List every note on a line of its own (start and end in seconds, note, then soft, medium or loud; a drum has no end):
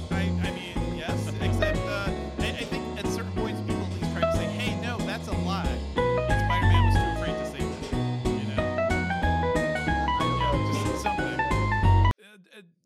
0.11 0.42 F2 medium
0.11 0.32 F3 medium
0.11 0.32 B3 medium
0.11 0.32 C#4 medium
0.11 0.32 G#4 medium
0.11 ride medium
0.43 0.75 C#2 loud
0.43 0.55 F3 medium
0.43 0.55 B3 medium
0.43 0.55 C#4 medium
0.43 0.55 G#4 medium
0.43 hi-hat pedal medium
0.43 ride medium
0.65 ride soft
0.76 0.95 A1 medium
0.76 0.97 F3 medium
0.76 0.97 B3 medium
0.76 0.97 C#4 medium
0.76 0.97 G#4 medium
0.76 ride medium
0.97 muted upright bass stroke soft
1.08 1.40 G#1 medium
1.08 1.20 F3 medium
1.08 1.20 B3 medium
1.08 1.20 C#4 medium
1.08 1.20 G#4 medium
1.08 hi-hat pedal medium
1.08 ride medium
1.40 1.73 F#1 medium
1.40 1.62 C#3 medium
1.40 1.62 E3 medium
1.40 1.62 A3 medium
1.40 1.62 C#4 medium
1.40 1.62 F#4 medium
1.40 ride medium
1.62 1.74 D#5 loud
1.73 2.05 A1 medium
1.73 1.85 C#3 medium
1.73 1.85 E3 medium
1.73 1.85 A3 medium
1.73 1.85 C#4 medium
1.73 1.85 F#4 medium
1.73 1.94 C#5 medium
1.73 hi-hat pedal medium
1.73 ride medium
1.95 ride medium
2.06 2.38 C#2 medium
2.06 2.27 C#3 medium
2.06 2.27 E3 medium
2.06 2.27 A3 medium
2.06 2.28 C#4 medium
2.06 2.28 F#4 medium
2.06 ride medium
2.38 2.58 E2 medium
2.38 2.50 C#3 medium
2.38 2.50 E3 medium
2.38 2.50 A3 medium
2.38 2.50 C#4 medium
2.38 2.50 F#4 medium
2.38 hi-hat pedal medium
2.38 ride medium
2.60 muted upright bass stroke soft
2.60 snare soft
2.71 3.03 D#2 medium
2.71 2.92 B2 medium
2.71 2.93 F#3 medium
2.71 2.93 A3 medium
2.71 2.93 D#4 medium
2.71 2.93 F#4 medium
2.71 ride medium
3.04 3.36 F#2 medium
3.04 3.15 B2 medium
3.04 3.15 F#3 medium
3.04 3.15 A3 medium
3.04 3.15 D#4 medium
3.04 3.16 F#4 medium
3.04 hi-hat pedal medium
3.04 ride medium
3.36 3.68 G#2 medium
3.36 3.58 B2 medium
3.36 3.58 F#3 medium
3.36 3.58 A3 medium
3.36 3.58 D#4 medium
3.36 3.58 F#4 medium
3.36 ride medium
3.68 4.01 F#2 medium
3.68 3.80 B2 medium
3.68 3.80 F#3 medium
3.68 3.80 A3 medium
3.68 3.81 D#4 medium
3.68 3.81 F#4 medium
3.68 hi-hat pedal medium
3.68 ride medium
3.90 snare soft
3.90 ride soft
4.02 4.33 E2 medium
4.02 4.23 E3 medium
4.02 4.23 G#3 medium
4.02 4.23 B3 medium
4.02 4.23 E4 medium
4.02 4.23 G#4 medium
4.02 ride medium
4.23 4.34 E5 loud
4.34 4.66 G#2 loud
4.34 4.45 E3 medium
4.34 4.46 G#3 medium
4.34 4.46 B3 medium
4.34 4.46 E4 medium
4.34 4.46 G#4 medium
4.34 4.48 D#5 medium
4.34 hi-hat pedal medium
4.34 ride medium
4.66 4.98 F#2 medium
4.66 4.88 E3 medium
4.66 4.88 G#3 medium
4.66 4.88 B3 medium
4.66 4.88 E4 medium
4.66 4.88 G#4 medium
4.66 ride medium
4.99 5.31 E2 medium
4.99 5.10 E3 medium
4.99 5.11 G#3 medium
4.99 5.11 B3 medium
4.99 5.11 E4 medium
4.99 5.11 G#4 medium
4.99 hi-hat pedal medium
4.99 ride medium
5.20 ride soft
5.31 5.63 F2 medium
5.31 5.53 F3 medium
5.31 5.53 B3 medium
5.31 5.53 C#4 medium
5.31 5.53 G#4 medium
5.31 ride medium
5.64 5.96 C#2 medium
5.64 5.76 F3 medium
5.64 5.76 B3 medium
5.64 5.76 C#4 medium
5.64 5.76 G#4 medium
5.64 hi-hat pedal medium
5.64 ride medium
5.96 6.29 B1 medium
5.96 6.18 F3 medium
5.96 6.18 B3 medium
5.96 6.18 C#4 medium
5.96 6.18 G#4 medium
5.96 6.18 B4 medium
5.96 ride medium
6.18 6.29 D#5 loud
6.29 6.61 G#1 medium
6.29 6.40 F3 medium
6.29 6.41 B3 medium
6.29 6.41 C#4 medium
6.29 6.41 G#4 medium
6.29 6.50 G#5 medium
6.29 hi-hat pedal medium
6.29 ride medium
6.50 6.62 B5 medium
6.61 6.94 F#1 loud
6.61 6.83 C#3 medium
6.61 6.83 E3 medium
6.61 6.83 A3 medium
6.61 6.83 C#4 medium
6.61 6.83 F#4 medium
6.61 6.73 A5 medium
6.61 ride medium
6.74 6.85 B5 loud
6.85 6.95 A5 medium
6.94 7.26 A1 medium
6.94 7.06 C#3 medium
6.94 7.06 E3 medium
6.94 7.06 A3 medium
6.94 7.06 C#4 medium
6.94 7.06 F#4 medium
6.94 7.15 G#5 medium
6.94 hi-hat pedal medium
6.94 ride medium
7.16 7.46 D#5 medium
7.16 ride medium
7.27 7.59 C#2 medium
7.27 7.48 C#3 medium
7.27 7.48 E3 medium
7.27 7.49 A3 medium
7.27 7.49 C#4 medium
7.27 7.49 F#4 medium
7.59 7.79 E2 medium
7.59 7.71 C#3 medium
7.59 7.71 E3 medium
7.59 7.71 A3 medium
7.59 7.71 C#4 medium
7.59 7.71 F#4 medium
7.59 hi-hat pedal medium
7.59 ride medium
7.70 snare soft
7.80 muted upright bass stroke soft
7.80 snare medium
7.80 ride medium
7.92 8.13 B2 medium
7.92 8.24 B2 medium
7.92 8.14 F#3 medium
7.92 8.14 B3 medium
7.92 8.14 D#4 medium
7.92 8.14 F#4 medium
7.92 ride medium
8.25 8.56 G#2 medium
8.25 8.36 B2 medium
8.25 8.36 F#3 medium
8.25 8.37 B3 medium
8.25 8.37 D#4 medium
8.25 8.37 F#4 medium
8.25 hi-hat pedal medium
8.25 ride medium
8.45 ride soft
8.57 8.89 F#2 medium
8.57 8.79 B2 medium
8.57 8.79 F#3 medium
8.57 8.79 B3 medium
8.57 8.79 D#4 medium
8.57 8.79 F#4 medium
8.57 8.78 D#5 medium
8.57 ride medium
8.78 8.90 E5 loud
8.89 9.21 F2 medium
8.89 9.01 B2 medium
8.89 9.01 F#3 medium
8.89 9.01 B3 medium
8.89 9.02 D#4 medium
8.89 9.02 F#4 medium
8.89 9.10 F#5 medium
8.89 hi-hat pedal medium
8.89 ride medium
9.10 9.22 G5 medium
9.10 ride medium
9.22 9.54 E2 medium
9.22 9.43 E3 medium
9.22 9.44 B3 medium
9.22 9.44 D#4 medium
9.22 9.44 G#4 medium
9.22 9.43 G#5 medium
9.22 ride medium
9.43 9.55 B4 medium
9.54 9.87 D#2 medium
9.54 9.66 E3 medium
9.54 9.66 B3 medium
9.54 9.67 D#4 medium
9.54 9.67 G#4 medium
9.54 9.76 D#5 medium
9.54 hi-hat pedal medium
9.54 ride medium
9.75 9.87 F#5 medium
9.75 ride medium
9.87 10.19 C#2 medium
9.87 10.08 E3 medium
9.87 10.08 B3 medium
9.87 10.09 D#4 medium
9.87 10.09 G#4 medium
9.87 10.07 G#5 medium
10.08 10.20 B5 loud
10.20 10.52 B1 medium
10.20 10.31 E3 medium
10.20 10.32 B3 medium
10.20 10.32 D#4 medium
10.20 10.32 G#4 medium
10.20 10.40 C#6 loud
10.20 hi-hat pedal medium
10.20 ride medium
10.40 10.52 B5 medium
10.52 10.84 G#1 medium
10.52 10.74 D#3 medium
10.52 10.74 F#3 medium
10.52 10.74 C4 medium
10.52 10.74 D#4 medium
10.52 10.74 G#4 medium
10.52 11.03 C6 medium
10.52 ride medium
10.73 snare medium
10.85 11.17 C#2 loud
10.85 10.96 D#3 medium
10.85 10.97 F#3 medium
10.85 10.97 C4 medium
10.85 10.97 D#4 medium
10.85 10.97 G#4 medium
10.85 hi-hat pedal medium
10.85 ride medium
11.06 11.18 G#5 medium
11.06 ride medium
11.18 11.50 C2 medium
11.18 11.39 D#3 medium
11.18 11.39 F#3 medium
11.18 11.39 C4 medium
11.18 11.39 D#4 medium
11.18 11.40 G#4 medium
11.18 11.39 F#5 medium
11.18 ride medium
11.39 11.50 A5 loud
11.50 11.82 G#1 medium
11.50 11.62 D#3 medium
11.50 11.62 F#3 medium
11.50 11.62 C4 medium
11.50 11.62 D#4 medium
11.50 11.62 G#4 medium
11.50 11.71 C6 loud
11.50 hi-hat pedal medium
11.50 ride medium
11.72 11.83 A5 loud
11.72 ride medium
11.83 12.11 F#1 loud
11.83 12.04 C#3 medium
11.83 12.04 E3 medium
11.83 12.04 A#3 medium
11.83 12.04 C#4 medium
11.83 12.04 F#4 medium
11.83 12.04 A#5 medium
11.83 ride medium
12.05 12.11 B5 loud